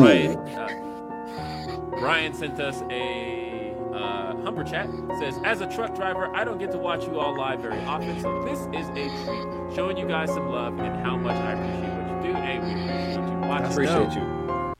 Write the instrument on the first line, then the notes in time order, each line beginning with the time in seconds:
grand piano
Already playing: G1 A#3 D4 A#4 A5
0.25 D5
0.53 A#4 A5
0.82 D4
1.10 A#3 A#4 A5
1.37 D#2 F#5
1.66 A#2 F#4
1.92 C4 C5 A#5
2.20 A#2
2.48 F#5
2.74 F#4
3.00 C5 A#5
3.27 A#2
3.52 C4 C5
3.79 A#2 F#4
4.03 C4 C5 A#5
4.29 A#2
4.56 D#2 F#5
4.83 A#2 F#4
5.09 C#4 C#5 A#5
5.36 A#2
5.62 F#5
5.89 F#4
6.15 C#5 A#5
6.42 A#2
6.67 C#4 C#5
6.94 A#2 F#4
7.22 C#4 C#5 A#5
7.47 A#2
7.71 A#1 G#5
7.98 F2 G#4
8.24 C#4 C#5 C6
8.50 F2
8.76 G#5
9.03 G#4
9.27 C#5 C6
9.52 F2
9.78 C#4 C#5
10.02 F2 G#4
10.28 C#4 C#5 C6
10.53 F2
10.79 A#1 F#5
11.05 F2 F#4
11.30 C#4 F5 G#5
11.57 F2
11.83 F#5
12.09 F#4
12.35 F5 G#5
12.62 F2
12.88 C#4 F5
13.15 F2 F#4
13.43 C#4 F5 G#5
13.68 F2
13.94 D#2 G5
14.20 A#2 G4
14.48 C4 F5 C6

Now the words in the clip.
Brian uh, Brian sent us a uh, humper chat. Says, as a truck driver, I don't get to watch you all live very often, so this is a treat. Showing you guys some love and how much I appreciate what you do. Hey, we appreciate you watching. That's Appreciate dope. you.